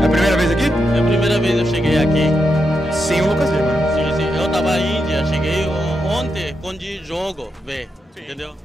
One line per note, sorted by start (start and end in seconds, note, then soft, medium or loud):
0.00 0.59 A#1 soft
0.00 0.60 A#2 soft
0.00 0.68 A#2 soft
0.00 0.21 G3 soft
0.00 0.73 G3 soft
0.00 0.74 G3 soft
0.00 0.75 G3 soft
0.00 0.75 A#3 soft
0.00 0.20 D#4 soft
0.00 0.26 D#4 soft
0.00 0.68 D#4 medium
0.00 0.72 D#4 soft
0.00 0.20 G4 soft
0.00 0.73 G4 soft
0.00 0.20 A#4 soft
0.06 0.59 A#4 soft
0.06 0.20 F5 soft
0.06 0.21 F5 soft
0.21 0.71 G3 soft
0.21 0.71 D#4 soft
0.21 0.71 G4 soft
0.21 0.71 A#4 soft
0.21 0.45 D#5 soft
0.21 0.46 D#5 soft
0.41 0.73 D#4 soft
0.41 0.71 C5 soft
0.70 1.72 A#1 soft
0.70 1.72 A#2 soft
0.70 1.82 A#2 soft
0.70 1.27 F3 soft
0.70 1.32 G#3 soft
0.70 1.31 F4 soft
0.70 1.27 F4 soft
0.70 1.32 F4 soft
0.70 1.27 F4 soft
0.70 1.27 G#4 soft
0.70 1.27 A#4 soft
0.70 1.84 D5 soft
1.08 1.70 G#3 soft
1.28 1.84 F3 soft
1.28 1.84 F4 soft
1.28 1.84 G#4 soft
1.28 1.84 A#4 soft
1.49 1.82 F4 soft
1.49 1.82 A#4 soft
1.83 6.23 D#2 soft
1.83 6.23 D#3 soft
1.83 6.23 G3 soft
1.83 6.23 A#3 soft
1.83 6.24 D#4 soft
1.83 6.23 G4 soft
1.83 6.24 G4 soft
1.83 6.22 A#4 soft
1.83 6.24 A#4 soft
1.83 6.21 D#5 soft
1.83 6.22 D#5 soft
1.87 6.25 G3 soft
1.92 6.30 D#3 soft
1.99 6.37 G3 soft
2.06 6.44 D#4 soft
2.13 6.51 A#4 soft
2.20 6.59 D#5 soft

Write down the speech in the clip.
É a primeira vez aqui? É a primeira vez que eu cheguei aqui. Sem o Lucas Lima, né? Sim, sim. Eu tava na Índia, cheguei on- ontem com de jogo, ver, entendeu?